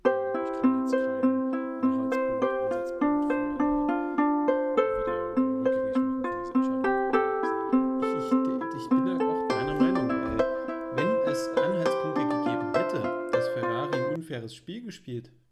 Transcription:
<<
  \new Staff \with { instrumentName = "Five-string banjo" } { \time 4/4 \key c \major \tempo 4 = 102 r1 | r1 | r1 | r1 |
c''8 r16 d''8 r16 e''16 r8. c''16 r8. b'16 r16 | c''8 r16 d''8 r16 e''16 r8. d''16 r8. c''16 r16 | }
  \new Staff \with { instrumentName = "Ukulele" } { \time 4/4 \key c \major <g' c''>8 e'8 c'8 c''8 c'8 e'8 c'8 c''8 | <g' c''>8 f'8 d'8 c''8 d'8 f'8 d'8 c''8 | <a' c''>8 f'8 c'8 c''8 c'8 f'8 c'8 g'8 | <g' a'>8 e'8 c'8 a'8 c'8 e'8 c'8 a'8 |
g'8 c'8 e'8 c''8 e'8 c''8 e'8 c''8 | g'8 d'8 f'8 c''8 f'8 c''8 f'8 c''8 | }
>>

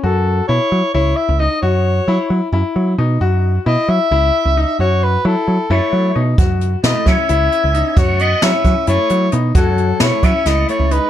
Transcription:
<<
  \new Staff \with { instrumentName = "Soprano saxophone" } { \time 7/8 \key fis \dorian \tempo 4 = 132 a'4 cis''4 cis''8 e''8 dis''8 | cis''2 r4. | r4 dis''8 e''2 | cis''8 b'8 a'4 cis''4 r8 |
r4 dis''8 e''2 | cis''8 dis''8 e''4 cis''4 r8 | a'4 cis''8 e''8 dis''8 cis''8 b'8 | }
  \new Staff \with { instrumentName = "Grand piano" } { \time 7/8 \key fis \dorian fis'4 e'4 e'4 dis'8 | fis'4 e'4 e'4 dis'8 | fis'4 e'4 e'4 dis'8 | fis'4 e'4 e'4 dis'8 |
fis'4 e'4 e'4 dis'8 | fis'4 e'4 e'4 dis'8 | fis'4 e'4 e'4 dis'8 | }
  \new Staff \with { instrumentName = "Clean electric guitar" } { \time 7/8 \key fis \dorian r2. r8 | r2. r8 | r2. r8 | r2 a4 r8 |
r4 a8 cis'2 | a8 b8 cis'4 a4 r8 | fis4 a8 cis'8 a8 a8 gis8 | }
  \new Staff \with { instrumentName = "Picked electric bass" } { \clef bass \time 7/8 \key fis \dorian fis,4 b,16 r16 fis16 r16 cis,8 r16 cis,8 r16 | fis,4 fis16 r16 fis16 r16 fis,16 r16 fis8 b,8 | fis,4 b,16 r16 fis16 r16 cis,8 r16 cis,8 r16 | fis,4 fis16 r16 fis16 r16 fis,16 r16 fis8 b,8 |
fis,4 b,16 r16 fis16 r16 cis,8 r16 cis,8 r16 | fis,4 fis16 r16 fis16 r16 fis,16 r16 fis8 b,8 | fis,4 b,16 r16 fis16 r16 cis,8 r16 cis,8 r16 | }
  \new DrumStaff \with { instrumentName = "Drums" } \drummode { \time 7/8 r4 r4 r4. | r4 r4 r4. | r4 r4 r4. | r4 r4 r4. |
<hh bd>8 hh8 <hh sn>8 <hh bd sn>8 hh8 hh8 hh8 | <hh bd>8 hh8 <hh sn>8 <hh bd>8 hh8 hh8 hh8 | <hh bd>8 hh8 <hh sn>8 <hh bd>8 <hh sn>8 hh8 hh8 | }
>>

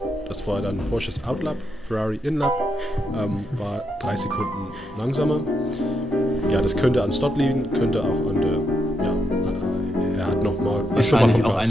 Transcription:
\new Staff \with { instrumentName = "Upright piano" } { \time 4/4 \key c \minor \tempo 4 = 187 << { <ees' bes' c'' ees''>4. r2 r8 | r2. r8 <b' f'' g'' b''>8 | <g' d'' ees'' g''>4. r2 e''8 | f''8 aes''8 \tuplet 3/2 { b''8 d'''8 c'''8 } b''4. r8 |
r1 | r2 r8 aes''8 f''4 | r1 | r1 |
r1 | } \\ { r4. <c ees bes>4. r4 | <g, f b>8 r2. r8 | r4. <c ees bes>8 r2 | r8 <g, f b>2.~ <g, f b>8 |
<c bes d' ees' g'>8 r8 <c bes d' ees' f'>8 r8 <c bes d' ees' g'>8 r8 <c bes d' ees' g'>8 r8 | <f, aes ees' g'>8 r8 <f, aes ees' g'>8 r8 <bes, c' d' aes'>8 r8 <bes, c' d' aes'>8 r8 | <ees bes d' f' g'>8 r8 <ees bes d' f' g'>8 r8 <ees bes d' f' g'>8 r8 <ees bes d' f' g'>8 r8 | <fis, ais cis' e' gis'>8 r8 <fis, ais cis' e' ais'>8 r8 <fis, ais cis' e' fis'>8 r8 <fis, ais cis' e' gis'>8 r8 |
<f, aes c' ees' g'>8 r8 <f, aes c' ees' g'>8 r8 <f, aes c' ees' g'>8 r8 <f, aes c' ees' f'>8 r8 | } >> }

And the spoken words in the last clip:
das war dann Porsches Outlap, Ferrari In-Lap, ähm, war drei Sekunden langsamer. Ja, das könnte an Stott liegen, könnte auch an der, ja, er hat nochmal. Wahrscheinlich noch auch Gas.